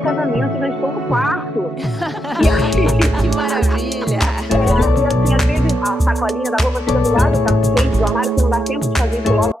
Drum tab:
CC |----------------|x---------------|----------------|----------------|
HH |----------------|--x---x---x---x-|--x---x---x---x-|--x---x---x---x-|
SH |---xx--xxx-xxx-x|xx-xxx-xxx-xxx-x|xx-xxx-xxx-xxx-x|xx-xxx-xxx-xxx-x|
CP |----------------|----x-------x---|----x-------x---|----x-------x---|
T2 |--o----o----o---|-o-o-------o----|-o-o------------|-o-o-------o----|
BD |----------------|o---o---o---o---|o---o---o---o---|o---o---o---o---|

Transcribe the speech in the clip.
casamento, já estou no quarto. e assim, Que maravilha! é, e assim, às vezes a sacolinha da roupa fica do lado da frente do armário, porque não dá tempo de fazer isso logo